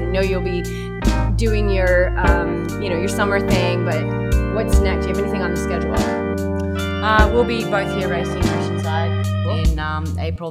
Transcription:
Already playing: A#1 D#4 G4 D#5
0.23 closed hi-hat
0.64 closed hi-hat
1.02 A1 C3 G3 C4 D#4, closed hi-hat
1.07 snare
1.46 F4, closed hi-hat
1.87 closed hi-hat
2.24 G1 G2 G3 A#3 D4 G4, kick, closed hi-hat
2.28 G3 A#3 D4 G4 A#4 D5
2.69 A#4, closed hi-hat
3.10 G4, closed hi-hat
3.48 A#1 G2 G3 A#3 D4, closed hi-hat
3.53 snare
3.92 A#4, closed hi-hat
4.32 C5, kick, closed hi-hat
4.73 D2 A#3 G4, kick, closed hi-hat
5.14 closed hi-hat
5.56 closed hi-hat
5.94 F2 G2 G3 A#3 D4, closed hi-hat
5.99 snare
6.38 closed hi-hat
6.76 D5 E5 F5, closed hi-hat
7.18 D#2 D3 D#3 F3 G3 A#3 D4 F4 G4 A#4 D5 F5, kick, closed hi-hat
7.60 D5 F5, closed hi-hat
8.01 G4 D#5, closed hi-hat
8.40 G2 D3 D#3 F3 G3 A#3 D4 G4, closed hi-hat
8.45 D#5, snare
8.83 G4 D#5, closed hi-hat
9.24 D#5, closed hi-hat
9.64 F2, kick, closed hi-hat
10.06 closed hi-hat

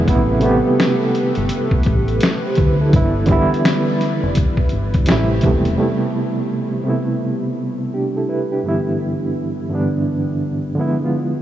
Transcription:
0.05 A1 C3 G3 A3 G4 A4 B4, kick, closed hi-hat
0.09 B3 E4
0.40 C3 G3 A3, closed hi-hat
0.44 B3 G4
0.80 snare, closed hi-hat
1.15 closed hi-hat
1.35 G1, closed hi-hat
1.49 closed hi-hat
1.71 kick
1.83 A1, kick, closed hi-hat
2.08 closed hi-hat
2.21 snare, closed hi-hat
2.47 G4 C5
2.55 D2 E4 B4, kick, closed hi-hat
2.81 E4 A4
2.90 G1 D3 E3 G3 E4 D5, kick, closed hi-hat
2.95 B3 E4
3.26 D3 E3 G3, kick, closed hi-hat
3.31 B3 E4
3.54 closed hi-hat
3.65 snare, closed hi-hat
4.01 snare, closed hi-hat
4.23 F1
4.35 kick, closed hi-hat
4.57 kick
4.69 G1, closed hi-hat
4.94 kick, closed hi-hat
5.06 A1 C3 E3 G3 A3 E4 G4 C5, snare, closed hi-hat
5.10 A3 E4
5.41 E1 C3 E3, kick, closed hi-hat
5.45 G3 A3 B3
5.65 closed hi-hat
5.76 C3 G3 A3
5.81 B3 E4
6.84 C3 G3 A3
6.88 B3 E4
7.94 D4 G4
8.17 E4 A4
8.29 E4 B4
8.52 D4 G4
8.63 G2 D3 E3 G3
8.67 B3 E4
9.69 G2 D3 E3 G3
9.74 B3 D4
10.75 D3 F3 G#3
10.80 B3 E4
11.00 D3 F3 G#3
11.04 B3 F4

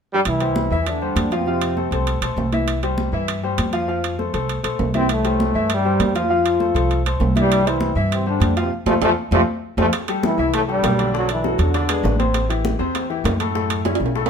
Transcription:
0.12 G2 G3
0.25 C2 E3 E4, high conga, high timbale
0.40 G3 G4 C5, high conga, high timbale
0.56 high conga
0.70 E2 E3 E4 E5
0.80 E3
0.86 D3 D4, high conga, high timbale
1.02 G3 G4 C5, high conga
1.16 F2, high conga, high timbale
1.31 C3 F3 C4 F4 F5, high conga, high timbale
1.46 F3 F4 F5, high conga
1.61 high conga, high timbale
1.77 A3 A4 C5, high conga
1.91 C2 A3 A4 C5, high conga, high timbale
2.07 high conga, high timbale
2.21 B1 A3 A4 C5, high conga, high timbale
2.36 C2, high conga, low timbale
2.52 E3 E4 E5, high conga, high timbale
2.67 high conga, high timbale
2.83 G3 G4 C5, high conga, high timbale
2.98 high conga
3.12 G2 E3 E4 E5
3.28 high conga, high timbale
3.43 G3 G4 C5, high conga
3.58 F2, high conga, high timbale
3.73 F3 F4 F5, high timbale
3.88 F3 F4 F5, high conga
4.04 high conga, high timbale
4.18 A3 A4 C5, high conga
4.33 C2 A3 A4 C5, high conga, high timbale
4.49 high conga, high timbale
4.63 B1 A3 A4 C5, high conga, high timbale
4.79 C2, high conga, low timbale
4.94 C3 E3 C4 E4 E5, high conga, high timbale
5.09 A2 A3, high conga, high timbale
5.24 G3 G4 C5, high conga, high timbale
5.40 high conga
5.54 G2 E3 E4 E5
5.70 G2 G3, high conga, high timbale
5.85 G3 G4 C5, high conga
5.99 F2, high conga, high timbale, low timbale
6.15 F3 F4 F5, high conga, high timbale
6.30 F3 F4 F5, high conga
6.45 high conga, high timbale
6.60 A3 A4 C5, high conga
6.74 C2 A3 A4 C5, high conga, high timbale
6.90 high conga, high timbale
7.05 A3 A4 C5, high conga, high timbale
7.20 C2, high conga, low timbale
7.36 G2 E3 G3 E4 E5, high conga, high timbale
7.51 high conga, high timbale
7.66 E3 G3 E4 G4 C5, high conga, high timbale
7.81 high conga
7.95 G2 E3 E4 E5
8.11 C3 C4, high conga, high timbale
8.26 D3 G3 D4 G4 C5, high conga
8.40 F2, high conga, high timbale
8.57 C3 F3 C4 F4 F5, high timbale
8.86 F2 C3 F3 A3 C4 F4 A4, high conga, high timbale
9.01 F2 C3 F3 A3 C4 F4 A4, high conga, high timbale
9.31 F2 C3 F3 A3 C4 F4 A4, high conga, high timbale
9.77 F2 C3 F3 A3 C4 F4 A4, high conga, high timbale
9.93 high bongo, high timbale
10.08 G3 G4 A4, high bongo, high conga, high timbale
10.23 E3 E4, high bongo, high conga
10.38 C2 E3 E4 E5, high bongo
10.54 A2 A3, high bongo, high conga, high timbale
10.68 G2 G3 G4 A4, high bongo, high conga
10.83 B1, high bongo, low bongo, high conga, high timbale, low timbale
10.99 D3 D4 D5, high timbale
11.13 F#2 D3 F#3 D4 D5, high bongo, high conga
11.29 E3 E4, high bongo, high conga, high timbale
11.44 F#3 F#4 A4, high bongo, high conga
11.58 E2 D3 D4, high bongo, high conga, high timbale
11.74 D3 D4 D5, high bongo, high conga, high timbale
11.89 G#3 G#4 B4, high bongo, high conga, high timbale
12.03 A1, high bongo, low bongo, high conga, low timbale
12.19 C3 C4 C5, high conga, high timbale
12.34 high bongo, high conga, high timbale
12.49 E3 E4 G4, high bongo, high conga, high timbale
12.65 high bongo, high conga
12.79 E2 C3 C4 C5, high bongo
12.95 high bongo, high conga, high timbale
13.10 E3 E4 G4, high bongo, high conga
13.24 F#2, high bongo, low bongo, high conga, high timbale, low timbale
13.40 A2 A3 A4, high timbale
13.55 A2 A3 A4, high bongo, high conga
13.70 high bongo, high conga, high timbale
13.85 C#3 C#4 E4, high bongo, high conga, high timbale
13.95 high timbale
14.00 B1, high bongo, high conga
14.06 low timbale
14.15 A2 A3 A4, high bongo, high conga
14.26 low timbale

